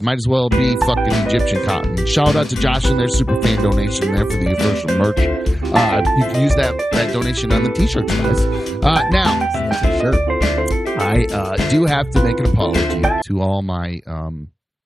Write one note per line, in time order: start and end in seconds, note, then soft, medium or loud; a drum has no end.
0.51 0.65 A1 medium
0.51 0.70 A3 medium
0.51 0.85 C4 medium
0.51 0.70 C4 medium
0.51 0.85 E4 medium
0.51 0.85 G4 medium
0.51 0.71 G4 medium
0.51 0.85 B4 medium
0.51 0.71 B4 medium
0.51 kick loud
0.51 closed hi-hat medium
0.81 1.06 A1 medium
0.81 0.97 A5 medium
0.81 kick medium
0.81 closed hi-hat medium
0.95 1.17 C4 medium
0.95 1.18 E4 medium
0.95 1.18 G4 medium
0.95 1.18 B4 medium
0.95 1.10 G5 medium
1.09 1.35 A1 medium
1.09 1.28 A3 medium
1.09 1.28 C4 medium
1.09 1.29 G4 medium
1.09 1.29 B4 medium
1.09 1.26 E5 medium
1.09 snare medium
1.09 closed hi-hat medium
1.24 2.13 C4 medium
1.24 2.13 E4 medium
1.24 2.13 G4 medium
1.24 2.14 B4 medium
1.24 1.39 D#5 medium
1.39 1.55 D5 medium
1.39 kick medium
1.39 closed hi-hat medium
1.54 1.72 C4 soft
1.54 1.71 G4 soft
1.54 1.71 B4 medium
1.54 1.68 C5 medium
1.54 closed hi-hat soft
1.69 1.97 A4 medium
1.69 closed hi-hat medium
1.84 2.09 A1 medium
1.84 kick medium
1.97 2.26 G4 medium
1.97 closed hi-hat medium
2.13 closed hi-hat soft
2.25 2.40 A2 medium
2.25 2.44 A3 medium
2.25 2.45 C4 medium
2.25 2.45 G4 medium
2.25 2.45 B4 medium
2.25 snare loud
2.25 closed hi-hat medium
2.43 snare soft
2.43 closed hi-hat soft
2.54 2.80 G1 medium
2.54 2.73 A3 medium
2.54 2.74 C4 medium
2.54 2.75 G4 medium
2.54 2.75 B4 medium
2.54 closed hi-hat medium
2.73 snare soft
2.83 2.98 E2 medium
2.83 3.17 C4 medium
2.83 3.17 E4 medium
2.83 3.18 G4 medium
2.83 3.18 B4 medium
2.83 kick loud
2.83 closed hi-hat medium
3.14 3.27 C2 medium
3.14 kick medium
3.14 closed hi-hat medium
3.27 3.50 C4 medium
3.27 3.50 E4 medium
3.27 3.50 G4 medium
3.27 3.50 C5 medium
3.42 3.93 A1 medium
3.42 3.61 A3 medium
3.42 3.61 C4 medium
3.42 3.62 G4 medium
3.42 3.62 B4 loud
3.42 snare loud
3.42 closed hi-hat medium
3.57 4.45 C4 medium
3.57 4.46 E4 medium
3.57 4.46 G4 medium
3.57 4.46 C5 medium
3.57 closed hi-hat soft
3.72 kick medium
3.72 closed hi-hat medium
3.87 4.05 C4 soft
3.87 4.04 G4 soft
3.87 4.04 B4 soft
4.01 4.17 A4 medium
4.01 muted upright bass stroke soft
4.01 closed hi-hat medium
4.17 4.28 A1 medium
4.17 4.30 G4 medium
4.17 kick medium
4.17 closed hi-hat soft
4.30 4.43 A1 medium
4.30 4.46 A4 medium
4.30 closed hi-hat medium
4.46 5.08 E2 medium
4.46 4.87 D5 medium
4.58 4.77 A3 medium
4.58 4.77 C4 medium
4.58 4.78 G4 medium
4.58 4.78 B4 medium
4.58 snare loud
4.58 closed hi-hat medium
4.76 closed hi-hat soft
4.87 5.06 A3 medium
4.87 5.07 C4 medium
4.87 5.07 G4 medium
4.87 5.08 B4 medium
4.87 5.45 C5 medium
4.87 closed hi-hat medium
5.04 closed hi-hat soft
5.17 5.31 D2 medium
5.17 5.50 C4 medium
5.17 5.36 D4 medium
5.17 5.51 E4 medium
5.17 5.36 F4 medium
5.17 5.51 F4 medium
5.17 5.51 A4 medium
5.17 5.36 C5 medium
5.17 5.37 E5 medium
5.17 kick loud
5.17 closed hi-hat medium
5.46 5.72 D2 medium
5.46 kick medium
5.46 closed hi-hat medium
5.62 5.83 C4 medium
5.62 5.84 E4 medium
5.62 5.84 F4 medium
5.62 5.84 G4 medium
5.62 snare soft
5.75 6.01 D2 medium
5.75 5.94 D4 medium
5.75 5.94 F4 medium
5.75 5.95 C5 medium
5.75 5.95 E5 medium
5.75 5.91 A5 medium
5.75 snare loud
5.75 closed hi-hat medium
5.91 6.79 C4 medium
5.91 6.79 E4 medium
5.91 6.79 F4 medium
5.91 6.80 A4 medium
5.91 6.05 G5 medium
6.05 6.21 A5 loud
6.05 kick medium
6.05 closed hi-hat medium
6.20 6.38 F4 soft
6.20 6.38 C5 soft
6.20 6.37 E5 medium
6.20 6.34 E5 medium
6.20 closed hi-hat soft
6.34 6.50 D#5 medium
6.34 closed hi-hat medium
6.50 6.75 D2 medium
6.50 6.63 D5 medium
6.50 kick medium
6.63 6.79 C5 medium
6.63 closed hi-hat medium
6.79 6.92 D5 medium
6.79 closed hi-hat soft
6.91 7.06 D3 medium
6.91 7.10 D4 medium
6.91 7.11 F4 medium
6.91 7.08 A4 medium
6.91 7.11 C5 medium
6.91 7.11 E5 medium
6.91 snare loud
6.91 closed hi-hat medium
7.08 7.21 G4 medium
7.08 snare soft
7.08 closed hi-hat soft
7.21 7.46 B1 medium
7.21 7.37 E4 loud
7.21 closed hi-hat medium
7.37 7.50 G4 medium
7.49 7.64 A1 loud
7.49 7.69 A3 medium
7.49 7.83 C4 medium
7.49 7.69 C4 medium
7.49 7.83 E4 medium
7.49 7.83 G4 medium
7.49 7.69 G4 medium
7.49 8.64 A4 medium
7.49 7.84 B4 medium
7.49 7.70 B4 medium
7.49 kick medium
7.49 closed hi-hat medium
7.79 7.93 C2 medium
7.79 kick medium
7.79 closed hi-hat medium
7.94 8.16 C4 medium
7.94 8.16 E4 medium
7.94 8.16 G4 medium
7.94 8.16 A4 medium
8.08 8.58 A1 medium
8.08 8.27 A3 medium
8.08 8.27 C4 medium
8.08 8.28 G4 medium
8.08 8.28 B4 medium
8.08 snare loud
8.08 closed hi-hat medium
8.23 9.11 C4 medium
8.23 9.12 E4 medium
8.23 9.12 G4 medium
8.23 9.12 B4 medium
8.23 closed hi-hat soft
8.38 kick medium
8.38 snare soft
8.38 closed hi-hat medium
8.52 8.71 C4 soft
8.52 8.70 G4 soft
8.52 8.70 B4 medium
8.66 muted upright bass stroke soft
8.66 closed hi-hat medium
8.82 8.94 A1 medium
8.82 kick medium
8.82 closed hi-hat soft
8.95 9.09 A1 medium
8.95 9.11 A5 medium
8.95 closed hi-hat medium
9.12 9.73 E2 medium
9.12 9.25 C6 medium
9.12 kick medium
9.24 9.43 A3 medium
9.24 9.44 C4 medium
9.24 9.44 G4 medium
9.24 9.44 B4 medium
9.24 9.41 A5 medium
9.24 snare loud
9.24 closed hi-hat medium
9.40 9.54 G5 medium
9.40 closed hi-hat soft
9.53 9.72 A3 soft
9.53 9.73 C4 medium
9.53 9.73 G4 medium
9.53 9.74 B4 medium
9.53 9.70 E5 medium
9.53 high tom medium
9.71 9.83 G5 medium
9.71 snare medium
9.83 9.97 D2 medium
9.83 10.16 C4 medium
9.83 10.01 D4 medium
9.83 10.16 E4 medium
9.83 10.02 F4 medium
9.83 10.17 F4 medium
9.83 10.17 A4 medium
9.83 10.02 C5 medium
9.83 10.02 E5 medium
9.83 9.99 E5 medium
9.83 kick loud
9.83 closed hi-hat medium
10.00 10.13 D#5 medium
10.12 10.37 D2 medium
10.12 10.28 D5 medium
10.12 kick medium
10.12 closed hi-hat medium
10.27 10.49 C4 medium
10.27 10.49 E4 medium
10.27 10.49 F4 medium
10.27 10.49 A4 medium
10.27 10.42 C5 medium
10.41 10.66 D2 medium
10.41 10.60 D4 medium
10.41 10.60 F4 medium
10.41 10.60 C5 medium
10.41 10.57 D5 medium
10.41 10.61 E5 medium
10.41 snare loud
10.41 closed hi-hat medium
10.56 11.44 C4 medium
10.56 11.45 E4 medium
10.56 11.45 F4 medium
10.56 11.45 A4 medium
10.56 10.71 C5 medium
10.71 10.86 A4 medium
10.71 kick medium
10.71 closed hi-hat medium
10.86 11.04 F4 soft
10.86 11.00 G4 medium
10.86 11.03 C5 soft
10.86 11.02 E5 medium
10.86 closed hi-hat soft
11.00 12.71 A4 medium
11.00 closed hi-hat medium
11.15 11.40 D2 medium
11.15 kick medium
11.29 snare soft
11.29 closed hi-hat medium
11.45 closed hi-hat soft
11.58 11.71 D3 medium
11.58 11.76 D4 medium
11.58 11.77 F4 medium
11.58 11.77 C5 medium
11.58 11.77 E5 medium
11.58 snare loud
11.58 closed hi-hat medium
11.74 closed hi-hat soft
11.86 12.12 C2 medium
11.86 closed hi-hat medium
12.15 12.30 A1 medium
12.15 12.49 C4 medium
12.15 12.49 E4 medium
12.15 12.49 F4 medium
12.15 12.49 B4 medium
12.15 kick loud
12.15 closed hi-hat medium
12.45 12.59 F2 medium
12.45 kick medium
12.45 closed hi-hat medium
12.60 12.82 C4 medium
12.60 12.82 E4 medium
12.60 12.82 F4 medium
12.60 12.82 A4 medium
12.73 13.22 D2 medium
12.73 12.92 D4 medium
12.73 12.93 F4 medium
12.73 12.93 C5 medium
12.73 12.93 E5 medium
12.73 snare loud
12.73 closed hi-hat medium
12.89 13.22 C4 medium
12.89 13.22 E4 medium
12.89 13.22 F4 medium
12.89 13.22 A4 medium
12.89 closed hi-hat soft
13.03 13.22 E5 medium
13.03 13.22 A5 loud
13.03 kick medium
13.03 closed hi-hat medium
13.18 13.22 E5 medium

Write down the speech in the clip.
Might as well be fucking Egyptian cotton. Shout out to Josh and their super fan donation there for the official merch. Uh, you can use that, that donation on the t-shirts, guys. Uh, now, Send it to the shirt. I uh, do have to make an apology to all my um,